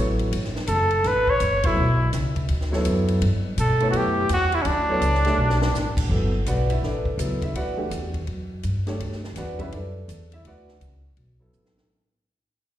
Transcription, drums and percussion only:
0.19 ride soft
0.33 ride medium
0.44 snare soft
0.56 snare soft
0.67 hi-hat pedal soft
0.67 ride medium
0.91 ride soft
1.04 snare soft
1.04 ride soft
1.27 kick medium
1.40 hi-hat pedal medium
1.40 ride medium
1.63 kick medium
1.63 ride medium
2.13 snare soft
2.13 hi-hat pedal medium
2.13 ride medium
2.36 kick medium
2.36 ride soft
2.48 ride medium
2.61 snare soft
2.73 snare soft
2.85 hi-hat pedal medium
2.85 ride medium
3.08 ride medium
3.22 ride medium
3.58 hi-hat pedal medium
3.58 ride medium
3.80 ride soft
3.93 ride medium
4.29 hi-hat pedal medium
4.29 ride medium
4.52 ride soft
4.65 ride medium
5.02 hi-hat pedal medium
5.02 ride medium
5.15 snare soft
5.25 snare soft
5.25 ride soft
5.50 snare medium
5.62 snare medium
5.75 snare medium
5.75 hi-hat pedal medium
5.97 kick medium
5.97 crash medium
6.46 hi-hat pedal medium
6.46 ride medium
6.70 ride medium
6.83 snare soft
7.05 kick medium
7.19 hi-hat pedal medium
7.19 ride medium
7.42 kick soft
7.42 ride soft
7.55 ride medium
7.91 hi-hat pedal soft
7.91 ride medium
8.14 kick soft
8.14 ride soft
8.27 ride soft
8.63 hi-hat pedal medium
8.63 ride medium
8.87 snare soft
8.87 ride soft
9.00 ride medium
9.12 snare soft
9.24 snare soft
9.36 snare soft
9.36 hi-hat pedal medium
9.36 ride medium
9.59 kick medium
9.59 ride soft
9.72 ride medium
10.09 hi-hat pedal medium
10.09 ride medium
10.32 ride soft
10.45 ride medium
10.68 snare soft
10.81 hi-hat pedal medium
10.81 ride medium
11.17 ride medium
11.53 hi-hat pedal medium
11.65 snare medium
11.77 snare medium

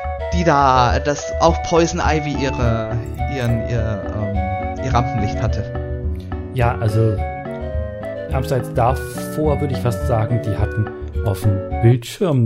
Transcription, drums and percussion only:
0.04 bombo rim soft
0.04 bombo low medium
0.18 bombo low medium
0.32 bombo low medium
0.61 bombo rim medium
0.61 bombo low medium
0.75 bombo low medium
0.90 bombo low medium
1.19 bombo rim medium
1.33 bombo low medium
1.48 bombo low medium
1.77 bombo rim medium
1.77 bombo low medium
1.91 bombo low medium
2.04 bombo low medium
2.35 bombo rim medium
2.35 bombo low medium
2.48 bombo low soft
2.62 bombo low medium
2.91 bombo rim soft
2.91 bombo low soft
3.06 bombo low soft
3.20 bombo low medium
3.49 bombo rim soft
3.49 bombo low soft
3.64 bombo low soft
3.77 bombo low medium
4.06 bombo rim soft
4.06 bombo low soft
4.35 bombo low medium
4.63 bombo rim soft
4.63 bombo low soft
4.76 bombo low soft
4.91 bombo low medium
5.18 bombo rim medium
5.18 bombo low medium
5.32 bombo low medium
5.47 bombo low medium
5.75 bombo rim medium
5.75 bombo low medium
5.90 bombo low medium
6.04 bombo low medium
6.32 bombo rim medium
6.32 bombo low medium
6.61 bombo low medium
6.88 bombo rim soft
7.17 bombo low medium
7.45 bombo rim soft
7.61 bombo low soft
7.74 bombo low medium
8.03 bombo rim soft
8.31 bombo low medium
8.60 bombo rim medium
8.75 bombo low soft
8.89 bombo low medium
9.18 bombo rim medium
9.45 bombo low medium
9.74 bombo rim medium
10.02 bombo low medium
10.59 bombo low medium
10.87 bombo rim medium
11.01 bombo low soft
11.15 bombo low medium
11.44 bombo rim medium
11.72 bombo low medium

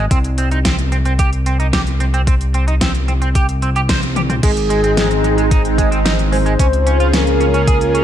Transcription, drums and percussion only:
0.11 kick loud
0.11 closed hi-hat medium
0.24 closed hi-hat soft
0.38 closed hi-hat medium
0.51 closed hi-hat soft
0.65 kick loud
0.65 snare loud
0.65 closed hi-hat medium
0.79 closed hi-hat soft
0.92 closed hi-hat soft
1.05 closed hi-hat soft
1.19 kick loud
1.19 closed hi-hat medium
1.33 closed hi-hat soft
1.46 closed hi-hat medium
1.60 closed hi-hat soft
1.73 kick loud
1.73 snare loud
1.73 closed hi-hat medium
1.87 closed hi-hat soft
2.00 closed hi-hat medium
2.14 closed hi-hat soft
2.27 kick loud
2.27 closed hi-hat medium
2.41 closed hi-hat soft
2.54 closed hi-hat medium
2.68 closed hi-hat soft
2.81 kick loud
2.81 snare loud
2.81 closed hi-hat medium
2.95 closed hi-hat soft
3.08 closed hi-hat soft
3.22 closed hi-hat soft
3.35 kick loud
3.35 closed hi-hat medium
3.49 closed hi-hat soft
3.62 closed hi-hat medium
3.76 closed hi-hat soft
3.89 kick loud
3.89 snare loud
3.89 closed hi-hat medium
4.03 closed hi-hat soft
4.16 closed hi-hat medium
4.16 high tom medium
4.30 closed hi-hat soft
4.30 mid tom medium
4.43 kick loud
4.43 closed hi-hat medium
4.43 crash loud
4.57 closed hi-hat soft
4.70 closed hi-hat medium
4.84 closed hi-hat soft
4.97 snare loud
4.97 closed hi-hat loud
5.11 closed hi-hat soft
5.24 closed hi-hat soft
5.38 closed hi-hat soft
5.51 kick loud
5.51 closed hi-hat medium
5.65 closed hi-hat soft
5.78 kick medium
5.78 closed hi-hat medium
5.92 closed hi-hat soft
6.06 snare loud
6.06 closed hi-hat loud
6.19 closed hi-hat soft
6.32 open hi-hat medium
6.46 closed hi-hat soft
6.59 kick loud
6.59 closed hi-hat loud
6.73 closed hi-hat soft
6.87 closed hi-hat medium
7.00 closed hi-hat soft
7.13 snare loud
7.13 closed hi-hat loud
7.27 closed hi-hat soft
7.40 closed hi-hat soft
7.54 closed hi-hat soft
7.67 kick loud
7.67 closed hi-hat loud
7.81 closed hi-hat soft
7.95 closed hi-hat medium

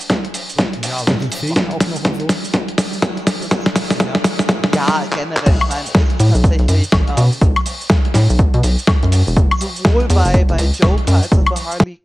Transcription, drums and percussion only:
0.01 shaker soft
0.10 kick loud
0.10 snare medium
0.10 closed hi-hat medium
0.10 shaker soft
0.25 closed hi-hat medium
0.34 open hi-hat loud
0.34 shaker medium
0.49 shaker soft
0.58 kick loud
0.58 snare medium
0.58 closed hi-hat medium
0.58 shaker soft
0.73 closed hi-hat medium
0.83 open hi-hat loud
0.83 shaker medium
0.98 shaker soft
1.07 kick loud
1.07 snare medium
1.07 closed hi-hat medium
1.07 shaker soft
1.22 closed hi-hat medium
1.32 open hi-hat loud
1.32 shaker medium
1.47 shaker soft
1.56 kick loud
1.56 snare medium
1.56 closed hi-hat medium
1.56 shaker soft
1.71 closed hi-hat medium
1.80 snare medium
1.80 open hi-hat loud
1.80 shaker medium
1.96 shaker soft
2.05 kick loud
2.05 snare medium
2.05 closed hi-hat medium
2.05 shaker soft
2.20 closed hi-hat medium
2.29 snare medium
2.29 open hi-hat loud
2.29 shaker medium
2.45 shaker soft
2.54 kick loud
2.54 snare medium
2.54 closed hi-hat medium
2.54 shaker soft
2.68 closed hi-hat medium
2.78 snare medium
2.78 open hi-hat loud
2.78 shaker medium
2.93 shaker soft
3.02 kick loud
3.02 snare medium
3.02 closed hi-hat medium
3.02 shaker soft
3.17 closed hi-hat medium
3.27 snare medium
3.27 open hi-hat loud
3.27 shaker medium
3.42 shaker soft
3.51 kick loud
3.51 snare medium
3.51 closed hi-hat medium
3.51 shaker soft
3.66 snare medium
3.66 closed hi-hat soft
3.76 snare loud
3.76 open hi-hat loud
3.76 shaker medium
3.90 snare medium
3.90 shaker soft
4.00 kick loud
4.00 snare loud
4.00 closed hi-hat medium
4.00 shaker soft
4.15 snare medium
4.15 closed hi-hat medium
4.24 snare loud
4.24 open hi-hat loud
4.24 shaker medium
4.39 snare medium
4.39 shaker soft
4.49 kick loud
4.49 snare loud
4.49 closed hi-hat medium
4.49 shaker soft
4.64 snare medium
4.64 closed hi-hat medium
4.73 snare loud
4.73 open hi-hat loud
4.73 shaker medium
4.88 snare medium
4.88 shaker soft
5.12 clap medium
5.37 clap loud
5.46 kick loud
5.46 closed hi-hat medium
5.46 crash loud
5.46 shaker soft
5.61 closed hi-hat medium
5.61 high woodblock medium
5.71 open hi-hat loud
5.71 shaker medium
5.86 shaker soft
5.95 kick loud
5.95 snare loud
5.95 closed hi-hat medium
5.95 shaker soft
6.10 closed hi-hat medium
6.19 open hi-hat loud
6.19 shaker medium
6.35 shaker soft
6.44 kick loud
6.44 closed hi-hat medium
6.44 shaker soft
6.59 closed hi-hat medium
6.68 open hi-hat loud
6.68 shaker medium
6.84 shaker soft
6.92 kick loud
6.92 snare loud
6.92 closed hi-hat medium
6.92 high woodblock medium
6.92 shaker soft
7.08 closed hi-hat medium
7.17 open hi-hat loud
7.17 shaker medium
7.32 shaker soft
7.41 kick loud
7.41 closed hi-hat medium
7.41 shaker soft
7.56 closed hi-hat medium
7.56 high woodblock medium
7.66 open hi-hat loud
7.66 shaker medium
7.81 shaker soft
7.90 kick loud
7.90 snare loud
7.90 closed hi-hat medium
7.90 shaker soft
8.05 closed hi-hat medium
8.14 snare soft
8.14 open hi-hat loud
8.14 shaker medium
8.30 shaker soft
8.39 kick loud
8.39 closed hi-hat medium
8.39 shaker soft
8.54 closed hi-hat medium
8.63 open hi-hat loud
8.63 shaker medium
8.79 shaker soft
8.87 kick loud
8.87 snare loud
8.87 closed hi-hat medium
8.87 high woodblock medium
8.87 shaker soft
9.03 closed hi-hat medium
9.12 open hi-hat loud
9.12 shaker medium
9.27 shaker soft
9.37 kick loud
9.37 closed hi-hat medium
9.37 shaker soft
9.51 closed hi-hat medium
9.51 high woodblock medium
9.61 open hi-hat loud
9.61 shaker medium
9.76 shaker soft
9.85 kick loud
9.85 snare loud
9.85 closed hi-hat medium
9.85 shaker soft
10.00 closed hi-hat medium
10.10 open hi-hat loud
10.10 shaker medium
10.25 shaker soft
10.34 kick loud
10.34 closed hi-hat medium
10.34 shaker soft
10.49 closed hi-hat medium
10.58 open hi-hat loud
10.58 shaker medium
10.74 shaker soft
10.82 kick loud
10.82 snare loud
10.82 closed hi-hat medium
10.82 high woodblock medium
10.82 shaker soft
10.98 closed hi-hat medium
11.07 open hi-hat loud
11.07 shaker medium
11.23 shaker soft
11.32 kick loud
11.32 closed hi-hat medium
11.32 shaker soft
11.46 closed hi-hat medium
11.46 high woodblock medium
11.56 open hi-hat loud
11.56 shaker medium
11.71 shaker soft
11.80 kick loud
11.80 snare loud
11.80 closed hi-hat medium

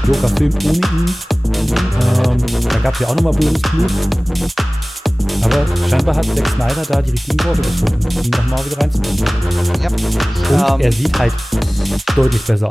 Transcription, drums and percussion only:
0.04 cabasa soft
0.13 open hi-hat loud
0.27 closed hi-hat medium
0.27 cabasa medium
0.37 kick loud
0.37 closed hi-hat soft
0.37 cabasa medium
0.51 cabasa soft
0.60 open hi-hat loud
0.74 closed hi-hat medium
0.74 cabasa medium
0.84 kick loud
0.84 clap loud
0.84 closed hi-hat soft
0.84 cabasa medium
0.98 cabasa soft
1.07 open hi-hat loud
1.21 closed hi-hat medium
1.21 cabasa medium
1.31 kick loud
1.31 closed hi-hat medium
1.31 cabasa medium
1.45 cabasa soft
1.54 open hi-hat loud
1.68 closed hi-hat medium
1.68 cabasa medium
1.77 kick loud
1.77 clap loud
1.77 closed hi-hat medium
1.77 cabasa medium
1.92 cabasa soft
2.01 open hi-hat loud
2.15 closed hi-hat medium
2.15 cabasa medium
2.24 kick loud
2.24 closed hi-hat soft
2.24 cabasa medium
2.39 cabasa soft
2.48 open hi-hat loud
2.62 closed hi-hat medium
2.62 cabasa medium
2.71 kick loud
2.71 clap loud
2.71 closed hi-hat medium
2.71 cabasa medium
2.86 cabasa soft
2.95 clap soft
2.95 open hi-hat loud
3.08 closed hi-hat medium
3.08 cabasa medium
3.18 kick loud
3.18 closed hi-hat soft
3.18 cabasa medium
3.32 cabasa soft
3.42 open hi-hat loud
3.55 kick medium
3.55 closed hi-hat medium
3.55 cabasa medium
3.65 kick loud
3.65 clap loud
3.65 closed hi-hat medium
3.65 cabasa medium
3.79 cabasa soft
3.88 open hi-hat loud
4.02 closed hi-hat medium
4.02 cabasa medium
4.12 kick loud
4.12 closed hi-hat medium
4.12 cabasa medium
4.26 cabasa soft
4.35 open hi-hat loud
4.49 closed hi-hat medium
4.49 cabasa medium
4.59 kick loud
4.59 clap loud
4.59 closed hi-hat medium
4.59 cabasa medium
4.73 cabasa soft
4.82 open hi-hat loud
4.96 closed hi-hat medium
4.96 cabasa medium
5.06 kick loud
5.06 closed hi-hat soft
5.06 cabasa medium
5.20 cabasa soft
5.29 open hi-hat loud
5.43 closed hi-hat medium
5.43 cabasa medium
5.52 kick loud
5.52 clap loud
5.52 closed hi-hat medium
5.52 cabasa medium
5.67 cabasa soft
5.76 open hi-hat loud
5.90 closed hi-hat medium
5.90 cabasa medium
5.99 kick loud
5.99 closed hi-hat medium
5.99 cabasa medium
6.14 cabasa soft
6.23 open hi-hat loud
6.36 closed hi-hat medium
6.36 cabasa medium
6.46 kick loud
6.46 clap loud
6.46 closed hi-hat medium
6.46 cabasa medium
6.61 cabasa soft
6.70 clap soft
6.70 open hi-hat loud
6.83 closed hi-hat medium
6.83 cabasa medium
6.93 kick loud
6.93 closed hi-hat medium
6.93 cabasa medium
7.07 cabasa soft
7.17 open hi-hat loud
7.30 kick medium
7.30 closed hi-hat medium
7.30 cabasa medium
7.40 kick loud
7.40 clap loud
7.40 closed hi-hat medium
7.40 cabasa medium
7.54 cabasa soft
7.63 open hi-hat loud
7.77 closed hi-hat medium
7.77 cabasa medium
7.87 kick loud
7.87 closed hi-hat medium
7.87 cabasa medium
8.01 cabasa soft
8.10 open hi-hat loud
8.24 closed hi-hat medium
8.24 cabasa medium
8.34 kick loud
8.34 clap loud
8.34 closed hi-hat medium
8.34 cabasa medium
8.48 cabasa soft
8.57 open hi-hat loud
8.71 closed hi-hat medium
8.71 cabasa medium
8.81 kick loud
8.81 closed hi-hat medium
8.81 cabasa medium
8.95 cabasa soft
9.04 open hi-hat loud
9.18 closed hi-hat medium
9.18 cabasa medium
9.27 kick loud
9.27 clap loud
9.27 closed hi-hat medium
9.27 cabasa medium
9.42 cabasa soft
9.51 open hi-hat loud
9.65 closed hi-hat medium
9.65 cabasa medium
9.74 kick loud
9.74 closed hi-hat medium
9.74 cabasa medium
9.89 cabasa soft
9.98 open hi-hat loud
10.12 closed hi-hat medium
10.12 cabasa medium
10.21 kick loud
10.21 clap loud
10.21 closed hi-hat medium
10.21 cabasa medium
10.36 cabasa soft
10.45 clap soft
10.45 open hi-hat loud
10.58 closed hi-hat medium
10.58 cabasa medium
10.68 kick loud
10.68 closed hi-hat medium
10.68 cabasa medium
10.82 cabasa soft
10.92 open hi-hat loud
11.05 kick medium
11.05 closed hi-hat medium
11.05 cabasa medium
11.15 kick loud
11.15 clap loud
11.15 closed hi-hat medium
11.15 cabasa medium
11.29 cabasa soft
11.38 open hi-hat loud
11.52 closed hi-hat medium
11.52 cabasa medium
11.62 kick loud
11.62 closed hi-hat medium
11.62 crash medium
11.62 cabasa medium
11.76 cabasa soft
11.85 open hi-hat loud
11.99 closed hi-hat medium
11.99 cabasa medium
12.09 kick loud
12.09 clap loud
12.09 closed hi-hat medium
12.09 cabasa medium
12.23 cabasa soft
12.32 open hi-hat loud
12.46 closed hi-hat medium
12.46 cabasa medium

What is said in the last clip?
Joker-Film ohne ihn. Mhm. Ähm, da gab es ja auch nochmal böses Blut. Aber scheinbar hat Zack Snyder da die richtigen Worte gefunden, ihn nochmal wieder reinzubringen. Hm? Ja. Ich, und ähm, er sieht halt deutlich besser